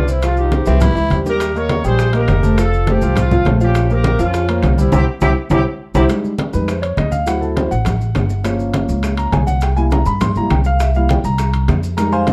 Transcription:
Already playing: upright bass C2
0.08 grand piano C4 C5, horn section C4 E4, maracas
0.22 grand piano F3 F4 F5, horn section C4 F4, high bongo, high conga, high timbale, maracas
0.37 horn section D#4 G4, high conga, maracas
0.52 grand piano C4 C5, high bongo, high conga, high timbale, maracas
0.66 upright bass C2, grand piano E3 E4 E5, baritone saxophone C4, high bongo, maracas
0.81 baritone saxophone E4, high bongo, high conga, low conga, high timbale, maracas
0.95 upright bass C#2, grand piano E3 E4 E5, high conga, maracas
1.10 upright bass D#2, grand piano G3 G4 C5, high conga, high timbale, maracas
1.25 grand piano G3 G4 G5, horn section G4 A#4, low bongo, high conga, maracas
1.40 high bongo, high conga, high timbale, maracas
1.55 grand piano A#3 A#4 D#5, horn section A#4 C#5, high conga, maracas
1.69 high bongo, high conga, high timbale, maracas
1.84 upright bass A#1, grand piano G3 G4 G5, horn section G#4 C5, high conga, maracas
1.99 high bongo, high conga, high timbale, maracas
2.13 grand piano A#3 A#4 D#5, horn section G4 A#4, high conga, high timbale, maracas
2.28 upright bass F1, high bongo, low bongo, high conga, high timbale, low timbale, maracas
2.43 grand piano A3 A4 C5, high conga, maracas
2.57 grand piano F3 F4 F5, horn section F4 A4, high bongo, high timbale, maracas
2.73 high conga, maracas
2.87 grand piano A3 A4 C5, horn section C4 G4, high bongo, high conga, high timbale, maracas
3.02 upright bass C2, grand piano F3 F4 F5, high bongo, maracas
3.16 horn section C4 F4, high bongo, high conga, low conga, high timbale, maracas
3.31 grand piano F3 F4 F5, high bongo, high conga, low conga, maracas
3.45 upright bass A#1, grand piano A3 A4 C5, high bongo, low bongo, high conga, high timbale, low timbale, maracas
3.60 grand piano F3 F4 F5, horn section C#4 G4, high bongo, high conga, maracas
3.75 high bongo, high conga, high timbale, maracas
3.90 grand piano A#3 A#4 C5, horn section G4 A#4, high conga, maracas
4.04 high bongo, high conga, high timbale, maracas
4.19 upright bass F2, grand piano F3 F4 F5, horn section C#4 F4, high conga, maracas
4.34 high bongo, high conga, high timbale, maracas
4.49 grand piano A#3 A#4 C5, high conga, high timbale, maracas
4.63 upright bass C2, high bongo, low bongo, high conga, high timbale, low timbale, maracas
4.78 grand piano G3 G4 C5, horn section C4 E4, high conga, maracas
4.92 upright bass C2, grand piano C4 E4 G4, horn section C4 E4 G4, low bongo, high conga, high timbale, maracas
5.21 upright bass C2, grand piano C4 E4 G4, horn section C4 E4 G4, low bongo, high conga, high timbale, maracas
5.50 upright bass C2, grand piano C4 E4 G4, horn section C4 E4 G4, low bongo, high conga, high timbale, maracas
5.94 upright bass C2, horn section C4 E4 G4, grand piano C4 E4 G4, low bongo, high conga, high timbale, maracas
6.09 grand piano G3 G#3 D#4, high bongo, high conga, high timbale, maracas
6.25 high conga, maracas
6.38 high bongo, high conga, high timbale, maracas
6.53 upright bass F2, grand piano G3 G#3 D#4 B4, high conga, maracas
6.68 grand piano C5, high bongo, high conga, high timbale, maracas
6.82 grand piano C#5, high conga, high timbale, maracas
6.97 upright bass D2, grand piano D#5, high bongo, low bongo, high conga, high timbale, maracas
7.12 grand piano F5, high conga, maracas
7.26 grand piano F#3 C4 E4 F#5, high bongo, high conga, high timbale, maracas
7.41 grand piano A4, high conga, maracas
7.56 grand piano C5, high bongo, high conga, high timbale, maracas
7.71 upright bass A1, grand piano F#5, high bongo, maracas
7.85 high bongo, high conga, low conga, high timbale, maracas
8.00 high bongo, high conga, maracas
8.15 upright bass G1, high bongo, low bongo, high conga, high timbale, low timbale, maracas
8.30 high bongo, high conga, maracas
8.44 grand piano F3 A#3 C#4, high bongo, high conga, high timbale, maracas
8.59 high conga, maracas
8.74 high bongo, high conga, high timbale, maracas
8.89 upright bass C#2, high conga, maracas
9.03 high bongo, high conga, high timbale, maracas
9.17 grand piano A#5, high conga, high timbale, maracas
9.32 upright bass C2, grand piano G#5, high bongo, low bongo, high conga, high timbale, low timbale, maracas
9.47 grand piano F#5, high conga, maracas
9.61 grand piano G5, high bongo, high conga, high timbale, maracas
9.76 grand piano G3 A#3 E4 G#5, high conga, maracas
9.91 grand piano A#5, high bongo, high conga, high timbale, maracas
10.06 upright bass G2, grand piano B5, high bongo, maracas
10.21 grand piano C6, high bongo, high conga, low conga, high timbale, maracas
10.35 upright bass C#2, grand piano G3 A#3 E4 A#5, high bongo, high conga, maracas
10.50 upright bass C2, grand piano G5, high bongo, low bongo, high conga, high timbale, maracas
10.64 grand piano F5, high bongo, high conga, maracas
10.80 grand piano E5, high bongo, high conga, high timbale, maracas
10.94 grand piano G3 A#3 E4 F5, high conga, maracas
11.09 grand piano G5, high bongo, high conga, high timbale, maracas
11.24 upright bass C2, grand piano A#5, high conga, maracas
11.38 high bongo, high conga, high timbale, maracas
11.54 high conga, high timbale, maracas
11.68 upright bass F2, high bongo, low bongo, high conga, high timbale, low timbale, maracas
11.83 maracas
11.97 grand piano G3 G#3 D#4 A#4 A#5, high bongo, high conga, high timbale, maracas
12.12 grand piano C5 F5 G#5 C6, high conga, maracas
12.27 high bongo, high conga, high timbale, maracas

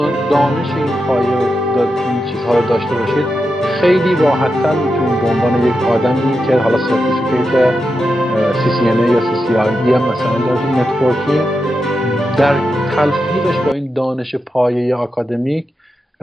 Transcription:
Already playing: string section G2 D3, bouzouki C3 F3 A3 F4, accordion C5
0.14 bouzouki F3 A3 F4
0.32 bouzouki C3 F3 A3 F4, accordion C5
0.50 accordion A4
0.67 bouzouki C3 F3 A3 F4, accordion A4
0.87 bouzouki G2 D3 B3 G4, accordion G4
1.22 bouzouki G2 D3 B3 G4
1.40 bouzouki G2 D3 B3 G4
1.78 bouzouki D3 B3 G4
1.96 bouzouki G2 D3 B3 G4
2.32 bouzouki G2 D3 B3 G4
2.51 string section G2 D3, bouzouki B2 D3 A3 G4, accordion A4, tin whistle A5
2.70 accordion A4, tin whistle A5
2.87 bouzouki B2 D3 A3 G4, accordion B4, tin whistle B5
3.06 bouzouki B2 D3 A3 G4, accordion B4, tin whistle B5
3.25 accordion D5, tin whistle D6
3.43 bouzouki D3 A3 G4
3.61 bouzouki B2 D3 A3 G4, accordion D5, tin whistle D6
3.79 accordion B4, tin whistle B5
3.93 tin whistle B5 C6
3.98 bouzouki B2 D3 A3 G4, accordion B4
4.15 bouzouki C3 F3 A3 G4, accordion A4, tin whistle A5
4.33 tin whistle A5
4.45 tin whistle A5
4.51 bouzouki C3 F3 A3 G4, accordion G4, tin whistle G5
4.68 bouzouki A3 G4, tin whistle F5
4.72 bouzouki C3 F3, accordion F4
4.84 accordion G4, tin whistle F5
4.89 accordion F4
5.05 bouzouki A3 G4, accordion G4, tin whistle G5
5.09 bouzouki F3
5.24 bouzouki C3 F3 A3 G4, accordion G4, tin whistle G5
5.44 tin whistle G5
5.61 bouzouki C3 F3 A3 G4, accordion A4, tin whistle A5
5.80 bouzouki G2 E3 C4 G4, accordion G4, tin whistle G5
5.99 accordion A4, tin whistle A5
6.15 bouzouki G2 E3 C4 G4, accordion A4, tin whistle A5
6.33 bouzouki G2 E3 C4 G4, accordion G4, tin whistle G5
6.53 accordion B4, tin whistle B5
6.69 bouzouki E3 C4 G4
6.82 tin whistle D6
6.88 bouzouki G2 E3 C4 G4, accordion C5, tin whistle C6
7.25 bouzouki G2 E3 C4 G4, accordion A4, tin whistle A5
7.44 bouzouki C3 F3 A3 F4, accordion B4, tin whistle B5
7.63 tin whistle B5
7.80 bouzouki C3 F3 A3 F4, accordion A4, tin whistle A5
7.99 bouzouki C3 F3 A3 F4, accordion C5, tin whistle C6
8.36 bouzouki F3 A3 F4, accordion D5, tin whistle D6
8.53 bouzouki C3 F3 A3 F4, accordion C5, tin whistle C6
8.90 bouzouki C3 F3 A3 F4
9.07 string section G2 D3, bouzouki C3 F3 A3 F4, accordion A4, tin whistle A5
9.45 bouzouki C3 F3 A3 F4, accordion B4
9.63 bouzouki C3 F3 A3 F4, accordion B4, tin whistle B5
9.82 accordion C5, tin whistle C6
10.00 bouzouki F3 A3 F4, accordion C5
10.17 bouzouki C3 F3 A3 F4, accordion C5, tin whistle C6
10.36 accordion A4, tin whistle A5
10.54 bouzouki C3 F3 A3, accordion A4, tin whistle A5
10.58 bouzouki F4
10.72 bouzouki G2 D3 B3 G4, accordion G4, tin whistle G5
10.90 accordion A4, tin whistle A5
11.08 bouzouki G2 D3, accordion B4, tin whistle B5
11.12 bouzouki B3 G4
11.26 bouzouki D3 B3 G4, accordion D5, tin whistle D6
11.30 bouzouki G2
11.44 accordion D5
11.63 bouzouki D3 B3 G4, accordion C5, tin whistle C6
11.81 bouzouki G2 D3 B3 G4, accordion B4, tin whistle B5
12.17 bouzouki G2 D3 B3 G4, accordion D5
12.29 tin whistle G5
12.36 bouzouki C3 F3 A3 F4, accordion A4, tin whistle A5
12.72 bouzouki C3 F3 A3 F4, accordion B4, tin whistle B5
12.91 bouzouki C3 F3 A3 F4, accordion B4, tin whistle B5
13.02 tin whistle D6
13.10 accordion C5, tin whistle C6
13.28 bouzouki F3 A3 F4
13.45 bouzouki C3 F3 A3 F4, accordion C5, tin whistle C6
13.63 accordion A4, tin whistle A5

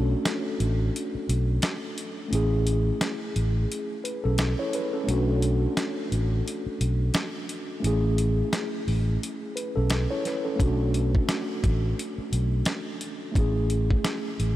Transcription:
Already playing: fingered electric bass B1, tine electric piano A3 C#4 D4 F#4 A4
0.25 snare, closed hi-hat
0.60 fingered electric bass A1, closed hi-hat
0.96 closed hi-hat
1.15 muted fingered electric bass stroke
1.29 fingered electric bass B1, closed hi-hat
1.62 snare, closed hi-hat
1.98 closed hi-hat
2.28 tine electric piano A3 C#4
2.33 fingered electric bass A1, tine electric piano E4 G#4, closed hi-hat
2.67 closed hi-hat
3.01 snare, closed hi-hat
3.36 fingered electric bass A1, closed hi-hat
3.72 closed hi-hat
4.04 tine electric piano B4, closed hi-hat
4.24 fingered electric bass B1, tine electric piano C#4 A4
4.38 snare, closed hi-hat
4.59 tine electric piano E4 C#5
4.73 tine electric piano B4, closed hi-hat
4.93 tine electric piano C#4 A4
5.04 tine electric piano A3 C#4
5.08 fingered electric bass B1, tine electric piano D4 F#4, closed hi-hat
5.42 closed hi-hat
5.77 snare, closed hi-hat
6.12 fingered electric bass A1, closed hi-hat
6.48 closed hi-hat
6.66 muted fingered electric bass stroke
6.81 fingered electric bass B1, closed hi-hat
7.14 snare, closed hi-hat
7.49 closed hi-hat
7.80 tine electric piano A3 C#4
7.84 fingered electric bass A1, tine electric piano E4 G#4, closed hi-hat
8.18 closed hi-hat
8.53 snare, closed hi-hat
8.88 fingered electric bass A1, open hi-hat
9.23 closed hi-hat
9.56 tine electric piano B4, closed hi-hat
9.76 fingered electric bass B1, tine electric piano C#4 A4
9.90 snare, closed hi-hat
10.11 tine electric piano E4 C#5
10.25 tine electric piano B4, snare, closed hi-hat
10.45 tine electric piano C#4 A4
10.56 tine electric piano A3 C#4
10.60 fingered electric bass B1, tine electric piano D4 F#4, kick, closed hi-hat
10.94 closed hi-hat
11.15 kick
11.29 snare, closed hi-hat
11.64 fingered electric bass A1, kick, closed hi-hat
11.99 closed hi-hat
12.18 muted fingered electric bass stroke
12.33 fingered electric bass B1, closed hi-hat
12.65 snare, closed hi-hat
13.01 closed hi-hat
13.32 tine electric piano A3 C#4, kick
13.36 fingered electric bass A1, tine electric piano E4 G#4, closed hi-hat
13.70 closed hi-hat
13.91 kick
14.04 snare, closed hi-hat
14.40 fingered electric bass A1, closed hi-hat

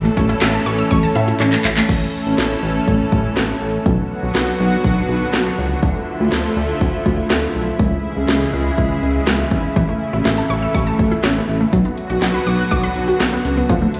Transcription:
Already playing: analog synth pad E3 A3 C#4 A4
0.05 synth arpeggio sound A3, closed hi-hat
0.17 analog synth bass A1, synth arpeggio sound C#4, kick, closed hi-hat
0.29 synth arpeggio sound E4, closed hi-hat
0.42 analog synth bass A1, synth arpeggio sound E5, snare, clap, closed hi-hat
0.54 synth arpeggio sound A5, closed hi-hat
0.66 analog synth bass A1, synth arpeggio sound C#6, closed hi-hat
0.79 synth arpeggio sound E6, closed hi-hat
0.91 analog synth bass A1, synth arpeggio sound C#6, kick, closed hi-hat
1.03 synth arpeggio sound A5, closed hi-hat
1.15 analog synth bass A2, synth arpeggio sound E5, closed hi-hat
1.28 synth arpeggio sound E4, closed hi-hat
1.40 analog synth bass A1, synth arpeggio sound C#4, clap, closed hi-hat
1.52 synth arpeggio sound A3, clap, closed hi-hat
1.65 analog synth bass A1, synth arpeggio sound E3, clap, closed hi-hat
1.77 synth arpeggio sound A3, clap, closed hi-hat
1.89 analog synth bass A1, analog synth pad E3 A3 C#4 A4, kick, crash
2.26 analog synth bass A1
2.38 analog synth bass A1, snare
2.63 analog synth bass A1
2.88 analog synth bass A1, kick
3.12 analog synth bass A1, kick
3.37 analog synth bass A1, snare
3.61 analog synth bass A1
3.86 analog synth bass B1, analog synth pad D3 F#3 B3 F#4, kick
4.23 analog synth bass B1
4.35 analog synth bass B1, snare
4.60 analog synth bass B1
4.84 analog synth bass B1, kick
5.09 analog synth bass B1
5.33 analog synth bass B1, snare
5.58 analog synth bass C#2
5.83 analog synth bass D2, analog synth pad F3 A3 E4, kick
6.20 analog synth bass D2
6.32 analog synth bass D2, snare
6.57 analog synth bass D2
6.81 analog synth bass D2, kick
7.06 analog synth bass D2, kick
7.30 analog synth bass D2, snare
7.55 analog synth bass B1
7.79 analog synth bass C#2, analog synth pad C#3 E3 G#3, kick
8.17 analog synth bass C#2
8.28 analog synth bass C#2, snare
8.53 analog synth bass C#2
8.78 analog synth bass C#2, kick
9.03 analog synth bass C#2
9.27 analog synth bass C#2, snare
9.51 analog synth bass G#1, kick
9.76 analog synth bass A1, synth arpeggio sound E3, analog synth pad E3 A3, kick
9.89 synth arpeggio sound A3
10.13 analog synth bass A1, synth arpeggio sound E4
10.25 analog synth bass A1, synth arpeggio sound E5, snare
10.38 synth arpeggio sound A5
10.50 analog synth bass A1, synth arpeggio sound C#6
10.62 synth arpeggio sound E6
10.74 analog synth bass A1, synth arpeggio sound C#6, kick
10.87 synth arpeggio sound A5
10.99 analog synth bass A1, kick
11.11 synth arpeggio sound E4
11.24 analog synth bass A1, synth arpeggio sound C#4, snare
11.36 synth arpeggio sound A3
11.48 analog synth bass A1
11.61 synth arpeggio sound A3
11.73 analog synth bass B1, analog synth pad D3 F#3 B3 F#4, synth arpeggio sound F#3, kick, closed hi-hat
11.85 synth arpeggio sound B3, closed hi-hat
11.97 closed hi-hat
12.10 analog synth bass B1, synth arpeggio sound F#4, closed hi-hat
12.22 analog synth bass B1, synth arpeggio sound F#5, snare, closed hi-hat
12.34 synth arpeggio sound B5, closed hi-hat
12.47 analog synth bass B1, synth arpeggio sound D6, closed hi-hat
12.59 synth arpeggio sound F#6, closed hi-hat
12.71 analog synth bass B1, synth arpeggio sound D6, kick, closed hi-hat
12.83 synth arpeggio sound B5, closed hi-hat
12.96 analog synth bass B1, closed hi-hat
13.08 synth arpeggio sound F#4, closed hi-hat
13.20 analog synth bass B1, synth arpeggio sound D4, snare, closed hi-hat
13.33 synth arpeggio sound B3, closed hi-hat
13.45 analog synth bass C#2, closed hi-hat
13.57 synth arpeggio sound B3, closed hi-hat
13.69 analog synth bass D2, synth arpeggio sound F3, analog synth pad F3 A3 E4, kick, closed hi-hat
13.82 synth arpeggio sound A3, closed hi-hat
13.94 closed hi-hat

